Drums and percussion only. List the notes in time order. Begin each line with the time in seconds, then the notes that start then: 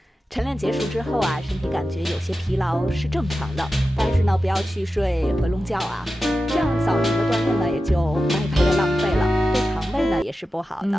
0.38 brush sweep, kick
0.80 snare, hi-hat pedal
1.22 snare, hi-hat pedal
1.49 kick, snare
1.63 brush sweep, kick
2.05 snare, hi-hat pedal
2.32 snare
2.88 brush sweep, kick
3.30 snare, hi-hat pedal
3.57 snare
3.72 snare, hi-hat pedal
3.99 kick, snare
4.13 brush sweep, kick
4.55 snare, hi-hat pedal
5.38 brush sweep, kick
5.80 snare, hi-hat pedal
6.06 snare
6.21 snare, hi-hat pedal
6.48 snare
6.62 brush sweep, kick
7.04 snare, hi-hat pedal
7.32 snare
7.88 brush sweep, kick
8.30 snare, hi-hat pedal
8.56 kick, ride
8.71 hi-hat pedal
8.98 snare
9.13 brush sweep, kick
9.54 snare, hi-hat pedal
9.81 snare